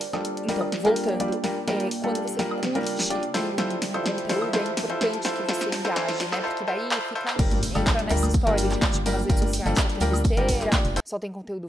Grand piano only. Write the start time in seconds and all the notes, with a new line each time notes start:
0.13 G3 D4 F4 G4 A4
0.49 G3 D4 F4 G4 A#4
0.85 G3 D4 F4 G4 A#4
1.20 G3 D4 F4 G4 D5
1.44 G3 D4 F4 G4 A#4
1.67 G3 D4 F4 G4 A#4
2.04 G3 D4 F4 G4 A4
2.39 G3 D4 F4 G4 A#4
2.75 G3 D4 F4 G4 A#4
3.10 D4 F4 G4 D5
3.34 F3 E4 F4 A4 C5
3.58 F3 E4 F4 A4 C5
3.94 F3 E4 F4 A4 C5
4.30 F3 E4 F4 A4 C5
4.53 F3 E4 F4 A4 C5
4.90 F3 E4 F4 A4 C5
5.25 F3 E4 F4 A4 C5
5.49 F3 E4 F4 A4 C5
5.85 F3 E4 F4 A4 C5
5.96 F3 E4 F4 A4 C5
6.32 F3 E4 F4 A4 C5
6.44 F3 E4 F4 A4 C5
6.67 F3 E4 F4 A4 C5
6.91 F3 E4 F4 A4 C5
7.15 F3 E4 F4 A4 C5
7.39 G3 D4 F4 G4 A#4
7.75 G3 D4 F4 G4 A4
8.10 G3 D4 F4 G4 A#4
8.47 G3 D4 F4 G4 A#4
8.82 G3 D4 F4 G4 D5
9.06 G3 D4 F4 G4 A#4
9.30 G3 D4 F4 G4 A#4
9.66 G3 D4 F4 G4 A4
10.01 G3 D4 F4 G4 A#4
10.37 G3 D4 F4 G4 A#4
10.73 D4 F4 G4 D5
10.96 F3 E4 F4 A4 C5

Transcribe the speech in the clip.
então, voltando, é, quando você curte um, um, conteúdo, é importante que você engaje, né? Porque daí fica, entra nessa história de que, tipo, nas redes sociais só tem besteira, só tem conteúdo